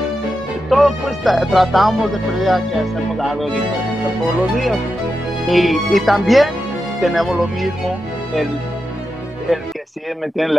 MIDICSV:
0, 0, Header, 1, 6, 480
1, 0, Start_track
1, 0, Key_signature, 3, "major"
1, 0, Tempo, 500000
1, 464, Time_signature, 6, 3, 24, 8
1, 3339, Key_signature, 4, "major"
1, 6220, Tempo, 520382
1, 9210, End_track
2, 0, Start_track
2, 0, Title_t, "Violin section"
2, 0, Program_c, 0, 48
2, 0, Note_on_c, 0, 74, 86
2, 225, Note_off_c, 0, 74, 0
2, 228, Note_on_c, 0, 73, 76
2, 464, Note_on_c, 0, 72, 65
2, 467, Note_off_c, 0, 73, 0
2, 540, Note_off_c, 0, 72, 0
2, 714, Note_on_c, 0, 75, 68
2, 1178, Note_off_c, 0, 75, 0
2, 1184, Note_on_c, 0, 80, 78
2, 1423, Note_off_c, 0, 80, 0
2, 1428, Note_on_c, 0, 78, 75
2, 1543, Note_off_c, 0, 78, 0
2, 1551, Note_on_c, 0, 76, 70
2, 1659, Note_on_c, 0, 74, 76
2, 1667, Note_off_c, 0, 76, 0
2, 1896, Note_off_c, 0, 74, 0
2, 1906, Note_on_c, 0, 73, 82
2, 3103, Note_off_c, 0, 73, 0
2, 3346, Note_on_c, 0, 76, 89
2, 3564, Note_off_c, 0, 76, 0
2, 3580, Note_on_c, 0, 78, 74
2, 4054, Note_on_c, 0, 83, 78
2, 4057, Note_off_c, 0, 78, 0
2, 4131, Note_off_c, 0, 83, 0
2, 4297, Note_on_c, 0, 81, 79
2, 4345, Note_off_c, 0, 81, 0
2, 4421, Note_on_c, 0, 80, 74
2, 4468, Note_off_c, 0, 80, 0
2, 4530, Note_on_c, 0, 78, 76
2, 4607, Note_off_c, 0, 78, 0
2, 4777, Note_on_c, 0, 76, 70
2, 4854, Note_off_c, 0, 76, 0
2, 5022, Note_on_c, 0, 80, 75
2, 5490, Note_off_c, 0, 80, 0
2, 5497, Note_on_c, 0, 85, 79
2, 5732, Note_off_c, 0, 85, 0
2, 5737, Note_on_c, 0, 83, 68
2, 5857, Note_off_c, 0, 83, 0
2, 5873, Note_on_c, 0, 81, 65
2, 5918, Note_off_c, 0, 81, 0
2, 5978, Note_on_c, 0, 80, 71
2, 6215, Note_off_c, 0, 80, 0
2, 6223, Note_on_c, 0, 73, 70
2, 6449, Note_on_c, 0, 77, 69
2, 6455, Note_off_c, 0, 73, 0
2, 6914, Note_off_c, 0, 77, 0
2, 6930, Note_on_c, 0, 81, 63
2, 7003, Note_off_c, 0, 81, 0
2, 7170, Note_on_c, 0, 80, 58
2, 7403, Note_off_c, 0, 80, 0
2, 7408, Note_on_c, 0, 78, 59
2, 7481, Note_off_c, 0, 78, 0
2, 7641, Note_on_c, 0, 76, 61
2, 8357, Note_off_c, 0, 76, 0
2, 9106, Note_on_c, 0, 76, 41
2, 9210, Note_off_c, 0, 76, 0
2, 9210, End_track
3, 0, Start_track
3, 0, Title_t, "Violin section"
3, 0, Program_c, 1, 48
3, 215, Note_on_c, 1, 69, 49
3, 222, Note_on_c, 1, 66, 49
3, 292, Note_off_c, 1, 69, 0
3, 299, Note_off_c, 1, 66, 0
3, 459, Note_on_c, 1, 69, 57
3, 462, Note_on_c, 1, 66, 57
3, 536, Note_off_c, 1, 69, 0
3, 539, Note_off_c, 1, 66, 0
3, 705, Note_on_c, 1, 66, 45
3, 709, Note_on_c, 1, 69, 51
3, 782, Note_off_c, 1, 66, 0
3, 786, Note_off_c, 1, 69, 0
3, 942, Note_on_c, 1, 69, 50
3, 945, Note_on_c, 1, 66, 45
3, 1019, Note_off_c, 1, 69, 0
3, 1022, Note_off_c, 1, 66, 0
3, 1170, Note_on_c, 1, 64, 47
3, 1171, Note_on_c, 1, 71, 51
3, 1247, Note_off_c, 1, 64, 0
3, 1248, Note_off_c, 1, 71, 0
3, 1430, Note_on_c, 1, 64, 49
3, 1433, Note_on_c, 1, 71, 51
3, 1507, Note_off_c, 1, 64, 0
3, 1510, Note_off_c, 1, 71, 0
3, 1665, Note_on_c, 1, 64, 49
3, 1666, Note_on_c, 1, 71, 52
3, 1742, Note_off_c, 1, 64, 0
3, 1743, Note_off_c, 1, 71, 0
3, 1898, Note_on_c, 1, 64, 54
3, 1900, Note_on_c, 1, 69, 55
3, 1975, Note_off_c, 1, 64, 0
3, 1977, Note_off_c, 1, 69, 0
3, 2139, Note_on_c, 1, 69, 47
3, 2140, Note_on_c, 1, 64, 53
3, 2216, Note_off_c, 1, 69, 0
3, 2217, Note_off_c, 1, 64, 0
3, 2377, Note_on_c, 1, 64, 49
3, 2380, Note_on_c, 1, 69, 54
3, 2453, Note_off_c, 1, 64, 0
3, 2457, Note_off_c, 1, 69, 0
3, 2633, Note_on_c, 1, 64, 47
3, 2636, Note_on_c, 1, 69, 53
3, 2709, Note_off_c, 1, 64, 0
3, 2713, Note_off_c, 1, 69, 0
3, 2875, Note_on_c, 1, 69, 46
3, 2877, Note_on_c, 1, 64, 51
3, 2952, Note_off_c, 1, 69, 0
3, 2954, Note_off_c, 1, 64, 0
3, 3111, Note_on_c, 1, 64, 50
3, 3112, Note_on_c, 1, 69, 53
3, 3188, Note_off_c, 1, 64, 0
3, 3189, Note_off_c, 1, 69, 0
3, 3335, Note_on_c, 1, 69, 58
3, 3340, Note_on_c, 1, 73, 56
3, 3447, Note_off_c, 1, 69, 0
3, 3450, Note_off_c, 1, 73, 0
3, 3461, Note_on_c, 1, 69, 50
3, 3463, Note_on_c, 1, 66, 53
3, 3578, Note_off_c, 1, 69, 0
3, 3580, Note_off_c, 1, 66, 0
3, 3591, Note_on_c, 1, 69, 48
3, 3594, Note_on_c, 1, 73, 49
3, 3690, Note_off_c, 1, 69, 0
3, 3702, Note_on_c, 1, 69, 52
3, 3704, Note_on_c, 1, 66, 55
3, 3705, Note_off_c, 1, 73, 0
3, 3807, Note_off_c, 1, 69, 0
3, 3819, Note_on_c, 1, 69, 50
3, 3820, Note_off_c, 1, 66, 0
3, 3821, Note_on_c, 1, 73, 49
3, 3922, Note_off_c, 1, 69, 0
3, 3930, Note_off_c, 1, 73, 0
3, 3930, Note_on_c, 1, 66, 49
3, 3934, Note_on_c, 1, 69, 51
3, 4053, Note_off_c, 1, 66, 0
3, 4053, Note_on_c, 1, 71, 49
3, 4054, Note_on_c, 1, 63, 49
3, 4055, Note_off_c, 1, 69, 0
3, 4166, Note_off_c, 1, 71, 0
3, 4167, Note_off_c, 1, 63, 0
3, 4172, Note_on_c, 1, 66, 49
3, 4175, Note_on_c, 1, 75, 47
3, 4294, Note_off_c, 1, 66, 0
3, 4296, Note_off_c, 1, 75, 0
3, 4297, Note_on_c, 1, 71, 51
3, 4300, Note_on_c, 1, 63, 49
3, 4417, Note_off_c, 1, 71, 0
3, 4419, Note_off_c, 1, 63, 0
3, 4420, Note_on_c, 1, 75, 49
3, 4421, Note_on_c, 1, 66, 48
3, 4539, Note_off_c, 1, 66, 0
3, 4539, Note_off_c, 1, 75, 0
3, 4542, Note_on_c, 1, 71, 52
3, 4545, Note_on_c, 1, 63, 50
3, 4652, Note_off_c, 1, 71, 0
3, 4654, Note_off_c, 1, 63, 0
3, 4661, Note_on_c, 1, 66, 47
3, 4662, Note_on_c, 1, 75, 46
3, 4771, Note_on_c, 1, 71, 57
3, 4772, Note_off_c, 1, 71, 0
3, 4772, Note_on_c, 1, 71, 54
3, 4780, Note_off_c, 1, 66, 0
3, 4780, Note_off_c, 1, 75, 0
3, 4887, Note_off_c, 1, 71, 0
3, 4893, Note_on_c, 1, 76, 48
3, 4895, Note_on_c, 1, 68, 51
3, 5016, Note_off_c, 1, 76, 0
3, 5016, Note_on_c, 1, 71, 49
3, 5017, Note_off_c, 1, 68, 0
3, 5017, Note_off_c, 1, 71, 0
3, 5017, Note_on_c, 1, 71, 47
3, 5138, Note_off_c, 1, 71, 0
3, 5140, Note_on_c, 1, 68, 51
3, 5140, Note_on_c, 1, 76, 48
3, 5256, Note_on_c, 1, 71, 45
3, 5257, Note_off_c, 1, 71, 0
3, 5257, Note_on_c, 1, 71, 48
3, 5259, Note_off_c, 1, 76, 0
3, 5260, Note_off_c, 1, 68, 0
3, 5369, Note_off_c, 1, 71, 0
3, 5369, Note_on_c, 1, 68, 47
3, 5369, Note_on_c, 1, 76, 46
3, 5490, Note_on_c, 1, 71, 50
3, 5493, Note_off_c, 1, 68, 0
3, 5493, Note_off_c, 1, 76, 0
3, 5497, Note_off_c, 1, 71, 0
3, 5497, Note_on_c, 1, 71, 51
3, 5608, Note_off_c, 1, 71, 0
3, 5610, Note_on_c, 1, 68, 47
3, 5618, Note_on_c, 1, 76, 45
3, 5725, Note_on_c, 1, 71, 44
3, 5726, Note_off_c, 1, 71, 0
3, 5726, Note_on_c, 1, 71, 48
3, 5734, Note_off_c, 1, 68, 0
3, 5738, Note_off_c, 1, 76, 0
3, 5852, Note_off_c, 1, 71, 0
3, 5855, Note_on_c, 1, 76, 47
3, 5858, Note_on_c, 1, 68, 47
3, 5977, Note_off_c, 1, 76, 0
3, 5977, Note_on_c, 1, 71, 46
3, 5978, Note_off_c, 1, 68, 0
3, 5978, Note_off_c, 1, 71, 0
3, 5978, Note_on_c, 1, 71, 45
3, 6090, Note_off_c, 1, 71, 0
3, 6095, Note_on_c, 1, 76, 46
3, 6096, Note_on_c, 1, 68, 45
3, 6210, Note_on_c, 1, 65, 56
3, 6211, Note_on_c, 1, 71, 51
3, 6218, Note_off_c, 1, 76, 0
3, 6219, Note_off_c, 1, 68, 0
3, 6321, Note_on_c, 1, 73, 47
3, 6324, Note_off_c, 1, 65, 0
3, 6324, Note_off_c, 1, 71, 0
3, 6326, Note_on_c, 1, 68, 46
3, 6441, Note_on_c, 1, 71, 43
3, 6444, Note_on_c, 1, 65, 42
3, 6446, Note_off_c, 1, 73, 0
3, 6448, Note_off_c, 1, 68, 0
3, 6562, Note_on_c, 1, 73, 46
3, 6565, Note_off_c, 1, 71, 0
3, 6565, Note_on_c, 1, 68, 42
3, 6566, Note_off_c, 1, 65, 0
3, 6681, Note_on_c, 1, 65, 41
3, 6683, Note_on_c, 1, 71, 40
3, 6684, Note_off_c, 1, 73, 0
3, 6686, Note_off_c, 1, 68, 0
3, 6794, Note_off_c, 1, 65, 0
3, 6795, Note_off_c, 1, 71, 0
3, 6798, Note_on_c, 1, 68, 37
3, 6801, Note_on_c, 1, 73, 43
3, 6921, Note_off_c, 1, 68, 0
3, 6923, Note_off_c, 1, 73, 0
3, 6929, Note_on_c, 1, 69, 38
3, 6932, Note_off_c, 1, 69, 0
3, 6932, Note_on_c, 1, 69, 41
3, 7040, Note_off_c, 1, 69, 0
3, 7042, Note_on_c, 1, 73, 38
3, 7045, Note_on_c, 1, 66, 41
3, 7163, Note_off_c, 1, 73, 0
3, 7165, Note_off_c, 1, 66, 0
3, 7167, Note_on_c, 1, 69, 36
3, 7169, Note_off_c, 1, 69, 0
3, 7169, Note_on_c, 1, 69, 36
3, 7287, Note_off_c, 1, 69, 0
3, 7295, Note_on_c, 1, 73, 38
3, 7299, Note_on_c, 1, 66, 38
3, 7410, Note_off_c, 1, 73, 0
3, 7412, Note_off_c, 1, 66, 0
3, 7415, Note_on_c, 1, 69, 36
3, 7417, Note_off_c, 1, 69, 0
3, 7417, Note_on_c, 1, 69, 34
3, 7522, Note_on_c, 1, 73, 37
3, 7524, Note_off_c, 1, 69, 0
3, 7526, Note_on_c, 1, 66, 34
3, 7644, Note_on_c, 1, 71, 43
3, 7645, Note_off_c, 1, 73, 0
3, 7646, Note_on_c, 1, 68, 43
3, 7647, Note_off_c, 1, 66, 0
3, 7758, Note_off_c, 1, 71, 0
3, 7759, Note_off_c, 1, 68, 0
3, 7777, Note_on_c, 1, 64, 38
3, 7781, Note_on_c, 1, 68, 37
3, 7888, Note_off_c, 1, 68, 0
3, 7894, Note_off_c, 1, 64, 0
3, 7899, Note_on_c, 1, 68, 38
3, 7900, Note_on_c, 1, 71, 35
3, 8013, Note_off_c, 1, 68, 0
3, 8016, Note_off_c, 1, 71, 0
3, 8023, Note_on_c, 1, 64, 37
3, 8024, Note_on_c, 1, 68, 37
3, 8136, Note_off_c, 1, 68, 0
3, 8138, Note_off_c, 1, 64, 0
3, 8147, Note_on_c, 1, 68, 33
3, 8150, Note_on_c, 1, 71, 32
3, 8253, Note_off_c, 1, 68, 0
3, 8255, Note_off_c, 1, 71, 0
3, 8263, Note_on_c, 1, 68, 35
3, 8264, Note_on_c, 1, 64, 33
3, 8379, Note_off_c, 1, 68, 0
3, 8380, Note_off_c, 1, 64, 0
3, 8388, Note_on_c, 1, 71, 33
3, 8391, Note_on_c, 1, 66, 35
3, 8495, Note_off_c, 1, 71, 0
3, 8496, Note_off_c, 1, 66, 0
3, 8503, Note_on_c, 1, 75, 34
3, 8510, Note_on_c, 1, 63, 34
3, 8621, Note_off_c, 1, 75, 0
3, 8624, Note_on_c, 1, 66, 33
3, 8625, Note_off_c, 1, 63, 0
3, 8627, Note_on_c, 1, 71, 34
3, 8742, Note_off_c, 1, 66, 0
3, 8744, Note_off_c, 1, 71, 0
3, 8748, Note_on_c, 1, 63, 32
3, 8752, Note_on_c, 1, 75, 32
3, 8866, Note_off_c, 1, 63, 0
3, 8868, Note_off_c, 1, 75, 0
3, 8870, Note_on_c, 1, 66, 34
3, 8870, Note_on_c, 1, 71, 34
3, 8978, Note_off_c, 1, 66, 0
3, 8978, Note_off_c, 1, 71, 0
3, 8988, Note_on_c, 1, 63, 34
3, 8988, Note_on_c, 1, 75, 32
3, 9102, Note_on_c, 1, 68, 33
3, 9102, Note_on_c, 1, 71, 34
3, 9104, Note_off_c, 1, 63, 0
3, 9104, Note_off_c, 1, 75, 0
3, 9210, Note_off_c, 1, 68, 0
3, 9210, Note_off_c, 1, 71, 0
3, 9210, End_track
4, 0, Start_track
4, 0, Title_t, "Viola section"
4, 0, Program_c, 2, 48
4, 222, Note_on_c, 2, 57, 52
4, 223, Note_on_c, 2, 62, 52
4, 299, Note_off_c, 2, 57, 0
4, 300, Note_off_c, 2, 62, 0
4, 461, Note_on_c, 2, 60, 55
4, 463, Note_on_c, 2, 57, 53
4, 538, Note_off_c, 2, 60, 0
4, 540, Note_off_c, 2, 57, 0
4, 706, Note_on_c, 2, 57, 45
4, 706, Note_on_c, 2, 60, 46
4, 783, Note_off_c, 2, 57, 0
4, 783, Note_off_c, 2, 60, 0
4, 938, Note_on_c, 2, 60, 50
4, 941, Note_on_c, 2, 57, 49
4, 1014, Note_off_c, 2, 60, 0
4, 1018, Note_off_c, 2, 57, 0
4, 1180, Note_on_c, 2, 59, 54
4, 1181, Note_on_c, 2, 56, 52
4, 1257, Note_off_c, 2, 59, 0
4, 1258, Note_off_c, 2, 56, 0
4, 1420, Note_on_c, 2, 59, 51
4, 1422, Note_on_c, 2, 56, 51
4, 1497, Note_off_c, 2, 59, 0
4, 1499, Note_off_c, 2, 56, 0
4, 1662, Note_on_c, 2, 59, 51
4, 1663, Note_on_c, 2, 56, 55
4, 1739, Note_off_c, 2, 59, 0
4, 1740, Note_off_c, 2, 56, 0
4, 1897, Note_on_c, 2, 57, 57
4, 1901, Note_on_c, 2, 61, 51
4, 1974, Note_off_c, 2, 57, 0
4, 1978, Note_off_c, 2, 61, 0
4, 2139, Note_on_c, 2, 57, 51
4, 2140, Note_on_c, 2, 61, 47
4, 2215, Note_off_c, 2, 57, 0
4, 2216, Note_off_c, 2, 61, 0
4, 2376, Note_on_c, 2, 57, 50
4, 2377, Note_on_c, 2, 61, 53
4, 2453, Note_off_c, 2, 57, 0
4, 2454, Note_off_c, 2, 61, 0
4, 2617, Note_on_c, 2, 61, 55
4, 2618, Note_on_c, 2, 57, 55
4, 2694, Note_off_c, 2, 61, 0
4, 2695, Note_off_c, 2, 57, 0
4, 2863, Note_on_c, 2, 61, 55
4, 2866, Note_on_c, 2, 57, 57
4, 2940, Note_off_c, 2, 61, 0
4, 2943, Note_off_c, 2, 57, 0
4, 3106, Note_on_c, 2, 61, 54
4, 3107, Note_on_c, 2, 57, 52
4, 3183, Note_off_c, 2, 57, 0
4, 3183, Note_off_c, 2, 61, 0
4, 3338, Note_on_c, 2, 61, 53
4, 3340, Note_on_c, 2, 57, 53
4, 3449, Note_off_c, 2, 61, 0
4, 3450, Note_off_c, 2, 57, 0
4, 3457, Note_on_c, 2, 54, 47
4, 3461, Note_on_c, 2, 57, 39
4, 3568, Note_off_c, 2, 57, 0
4, 3576, Note_off_c, 2, 54, 0
4, 3578, Note_on_c, 2, 61, 44
4, 3580, Note_on_c, 2, 57, 49
4, 3689, Note_off_c, 2, 57, 0
4, 3697, Note_off_c, 2, 61, 0
4, 3698, Note_on_c, 2, 54, 47
4, 3701, Note_on_c, 2, 57, 49
4, 3805, Note_off_c, 2, 57, 0
4, 3816, Note_off_c, 2, 54, 0
4, 3817, Note_on_c, 2, 57, 52
4, 3817, Note_on_c, 2, 61, 52
4, 3928, Note_off_c, 2, 57, 0
4, 3928, Note_off_c, 2, 61, 0
4, 3940, Note_on_c, 2, 54, 54
4, 3941, Note_on_c, 2, 57, 57
4, 4058, Note_off_c, 2, 54, 0
4, 4059, Note_off_c, 2, 57, 0
4, 4065, Note_on_c, 2, 63, 54
4, 4066, Note_on_c, 2, 51, 54
4, 4172, Note_off_c, 2, 63, 0
4, 4173, Note_off_c, 2, 51, 0
4, 4185, Note_on_c, 2, 54, 48
4, 4186, Note_on_c, 2, 59, 49
4, 4301, Note_off_c, 2, 54, 0
4, 4301, Note_off_c, 2, 59, 0
4, 4304, Note_on_c, 2, 51, 55
4, 4305, Note_on_c, 2, 63, 49
4, 4421, Note_off_c, 2, 51, 0
4, 4421, Note_off_c, 2, 63, 0
4, 4423, Note_on_c, 2, 54, 51
4, 4426, Note_on_c, 2, 59, 48
4, 4541, Note_off_c, 2, 54, 0
4, 4542, Note_off_c, 2, 59, 0
4, 4545, Note_on_c, 2, 51, 52
4, 4547, Note_on_c, 2, 63, 50
4, 4654, Note_off_c, 2, 51, 0
4, 4655, Note_off_c, 2, 63, 0
4, 4665, Note_on_c, 2, 59, 48
4, 4666, Note_on_c, 2, 54, 47
4, 4782, Note_off_c, 2, 59, 0
4, 4783, Note_off_c, 2, 54, 0
4, 4783, Note_on_c, 2, 64, 51
4, 4784, Note_on_c, 2, 56, 50
4, 4893, Note_off_c, 2, 64, 0
4, 4894, Note_off_c, 2, 56, 0
4, 4902, Note_on_c, 2, 59, 45
4, 4906, Note_on_c, 2, 52, 44
4, 5021, Note_off_c, 2, 59, 0
4, 5021, Note_on_c, 2, 64, 43
4, 5023, Note_off_c, 2, 52, 0
4, 5025, Note_on_c, 2, 56, 45
4, 5141, Note_off_c, 2, 64, 0
4, 5142, Note_off_c, 2, 56, 0
4, 5148, Note_on_c, 2, 52, 49
4, 5149, Note_on_c, 2, 59, 46
4, 5263, Note_off_c, 2, 52, 0
4, 5264, Note_off_c, 2, 59, 0
4, 5270, Note_on_c, 2, 64, 48
4, 5273, Note_on_c, 2, 56, 48
4, 5376, Note_off_c, 2, 64, 0
4, 5378, Note_off_c, 2, 56, 0
4, 5384, Note_on_c, 2, 59, 51
4, 5385, Note_on_c, 2, 52, 50
4, 5501, Note_off_c, 2, 52, 0
4, 5501, Note_off_c, 2, 59, 0
4, 5506, Note_on_c, 2, 56, 47
4, 5508, Note_on_c, 2, 64, 52
4, 5614, Note_off_c, 2, 56, 0
4, 5615, Note_off_c, 2, 64, 0
4, 5632, Note_on_c, 2, 52, 47
4, 5634, Note_on_c, 2, 59, 41
4, 5745, Note_off_c, 2, 52, 0
4, 5746, Note_off_c, 2, 59, 0
4, 5746, Note_on_c, 2, 64, 49
4, 5747, Note_on_c, 2, 56, 50
4, 5862, Note_off_c, 2, 56, 0
4, 5862, Note_off_c, 2, 64, 0
4, 5864, Note_on_c, 2, 59, 45
4, 5866, Note_on_c, 2, 52, 48
4, 5981, Note_off_c, 2, 59, 0
4, 5982, Note_off_c, 2, 52, 0
4, 5982, Note_on_c, 2, 64, 48
4, 5984, Note_on_c, 2, 56, 44
4, 6093, Note_off_c, 2, 64, 0
4, 6094, Note_off_c, 2, 56, 0
4, 6103, Note_on_c, 2, 52, 44
4, 6106, Note_on_c, 2, 59, 42
4, 6222, Note_off_c, 2, 52, 0
4, 6223, Note_off_c, 2, 59, 0
4, 6225, Note_on_c, 2, 53, 47
4, 6227, Note_on_c, 2, 61, 50
4, 6331, Note_off_c, 2, 53, 0
4, 6332, Note_off_c, 2, 61, 0
4, 6343, Note_on_c, 2, 56, 40
4, 6346, Note_on_c, 2, 59, 43
4, 6457, Note_off_c, 2, 56, 0
4, 6458, Note_off_c, 2, 59, 0
4, 6461, Note_on_c, 2, 53, 41
4, 6461, Note_on_c, 2, 61, 42
4, 6574, Note_off_c, 2, 53, 0
4, 6574, Note_off_c, 2, 61, 0
4, 6578, Note_on_c, 2, 59, 42
4, 6580, Note_on_c, 2, 56, 41
4, 6692, Note_off_c, 2, 59, 0
4, 6693, Note_off_c, 2, 56, 0
4, 6695, Note_on_c, 2, 53, 41
4, 6697, Note_on_c, 2, 61, 42
4, 6802, Note_off_c, 2, 53, 0
4, 6803, Note_off_c, 2, 61, 0
4, 6816, Note_on_c, 2, 56, 45
4, 6818, Note_on_c, 2, 59, 42
4, 6929, Note_on_c, 2, 61, 42
4, 6930, Note_off_c, 2, 56, 0
4, 6930, Note_on_c, 2, 54, 44
4, 6931, Note_off_c, 2, 59, 0
4, 7039, Note_off_c, 2, 54, 0
4, 7039, Note_off_c, 2, 61, 0
4, 7049, Note_on_c, 2, 57, 35
4, 7051, Note_off_c, 2, 57, 0
4, 7051, Note_on_c, 2, 57, 40
4, 7168, Note_off_c, 2, 57, 0
4, 7174, Note_on_c, 2, 54, 42
4, 7174, Note_on_c, 2, 61, 41
4, 7289, Note_off_c, 2, 54, 0
4, 7289, Note_off_c, 2, 61, 0
4, 7291, Note_on_c, 2, 57, 37
4, 7293, Note_off_c, 2, 57, 0
4, 7293, Note_on_c, 2, 57, 37
4, 7409, Note_off_c, 2, 57, 0
4, 7413, Note_on_c, 2, 54, 38
4, 7415, Note_on_c, 2, 61, 36
4, 7521, Note_off_c, 2, 54, 0
4, 7522, Note_off_c, 2, 61, 0
4, 7528, Note_on_c, 2, 57, 36
4, 7529, Note_off_c, 2, 57, 0
4, 7529, Note_on_c, 2, 57, 37
4, 7648, Note_on_c, 2, 52, 40
4, 7649, Note_off_c, 2, 57, 0
4, 7649, Note_on_c, 2, 59, 41
4, 7760, Note_off_c, 2, 52, 0
4, 7761, Note_off_c, 2, 59, 0
4, 7766, Note_on_c, 2, 56, 32
4, 7769, Note_off_c, 2, 56, 0
4, 7769, Note_on_c, 2, 56, 32
4, 7880, Note_on_c, 2, 59, 36
4, 7883, Note_on_c, 2, 52, 32
4, 7890, Note_off_c, 2, 56, 0
4, 8006, Note_off_c, 2, 59, 0
4, 8008, Note_off_c, 2, 52, 0
4, 8008, Note_on_c, 2, 56, 36
4, 8126, Note_on_c, 2, 59, 37
4, 8128, Note_on_c, 2, 52, 32
4, 8131, Note_off_c, 2, 56, 0
4, 8242, Note_off_c, 2, 59, 0
4, 8243, Note_off_c, 2, 52, 0
4, 8245, Note_on_c, 2, 56, 35
4, 8247, Note_off_c, 2, 56, 0
4, 8247, Note_on_c, 2, 56, 39
4, 8365, Note_on_c, 2, 51, 37
4, 8366, Note_on_c, 2, 59, 40
4, 8372, Note_off_c, 2, 56, 0
4, 8482, Note_off_c, 2, 51, 0
4, 8483, Note_off_c, 2, 59, 0
4, 8483, Note_on_c, 2, 63, 34
4, 8484, Note_on_c, 2, 54, 33
4, 8609, Note_on_c, 2, 51, 39
4, 8610, Note_on_c, 2, 59, 35
4, 8611, Note_off_c, 2, 54, 0
4, 8611, Note_off_c, 2, 63, 0
4, 8735, Note_off_c, 2, 51, 0
4, 8736, Note_off_c, 2, 59, 0
4, 8736, Note_on_c, 2, 54, 35
4, 8736, Note_on_c, 2, 63, 34
4, 8858, Note_on_c, 2, 59, 37
4, 8859, Note_off_c, 2, 63, 0
4, 8860, Note_off_c, 2, 54, 0
4, 8861, Note_on_c, 2, 51, 34
4, 8972, Note_off_c, 2, 59, 0
4, 8973, Note_off_c, 2, 51, 0
4, 8978, Note_on_c, 2, 63, 33
4, 8979, Note_on_c, 2, 54, 34
4, 9095, Note_on_c, 2, 64, 30
4, 9095, Note_on_c, 2, 68, 31
4, 9099, Note_off_c, 2, 63, 0
4, 9100, Note_off_c, 2, 54, 0
4, 9210, Note_off_c, 2, 64, 0
4, 9210, Note_off_c, 2, 68, 0
4, 9210, End_track
5, 0, Start_track
5, 0, Title_t, "Cello section"
5, 0, Program_c, 3, 48
5, 0, Note_on_c, 3, 38, 55
5, 377, Note_off_c, 3, 38, 0
5, 467, Note_on_c, 3, 39, 67
5, 1100, Note_off_c, 3, 39, 0
5, 1187, Note_on_c, 3, 40, 60
5, 1819, Note_off_c, 3, 40, 0
5, 1902, Note_on_c, 3, 45, 71
5, 2536, Note_off_c, 3, 45, 0
5, 2626, Note_on_c, 3, 45, 64
5, 3257, Note_off_c, 3, 45, 0
5, 3338, Note_on_c, 3, 45, 67
5, 4016, Note_off_c, 3, 45, 0
5, 4065, Note_on_c, 3, 47, 61
5, 4783, Note_off_c, 3, 47, 0
5, 4785, Note_on_c, 3, 40, 61
5, 5487, Note_off_c, 3, 40, 0
5, 5505, Note_on_c, 3, 44, 57
5, 6224, Note_off_c, 3, 44, 0
5, 6228, Note_on_c, 3, 37, 65
5, 6915, Note_off_c, 3, 37, 0
5, 6934, Note_on_c, 3, 42, 52
5, 7651, Note_off_c, 3, 42, 0
5, 7652, Note_on_c, 3, 47, 49
5, 8915, Note_off_c, 3, 47, 0
5, 9105, Note_on_c, 3, 64, 49
5, 9210, Note_off_c, 3, 64, 0
5, 9210, End_track
6, 0, Start_track
6, 0, Title_t, "Double bass section"
6, 0, Program_c, 4, 48
6, 0, Note_on_c, 4, 38, 65
6, 376, Note_off_c, 4, 38, 0
6, 463, Note_on_c, 4, 39, 62
6, 1098, Note_off_c, 4, 39, 0
6, 1186, Note_on_c, 4, 28, 71
6, 1819, Note_off_c, 4, 28, 0
6, 1899, Note_on_c, 4, 33, 73
6, 2535, Note_off_c, 4, 33, 0
6, 2620, Note_on_c, 4, 33, 62
6, 3254, Note_off_c, 4, 33, 0
6, 3340, Note_on_c, 4, 33, 66
6, 4018, Note_off_c, 4, 33, 0
6, 4057, Note_on_c, 4, 35, 62
6, 4779, Note_off_c, 4, 35, 0
6, 4781, Note_on_c, 4, 28, 63
6, 5485, Note_off_c, 4, 28, 0
6, 5499, Note_on_c, 4, 32, 62
6, 6220, Note_off_c, 4, 32, 0
6, 6221, Note_on_c, 4, 37, 58
6, 6912, Note_off_c, 4, 37, 0
6, 6926, Note_on_c, 4, 30, 52
6, 7647, Note_off_c, 4, 30, 0
6, 7649, Note_on_c, 4, 35, 49
6, 8913, Note_off_c, 4, 35, 0
6, 9098, Note_on_c, 4, 40, 38
6, 9172, Note_off_c, 4, 40, 0
6, 9210, End_track
0, 0, End_of_file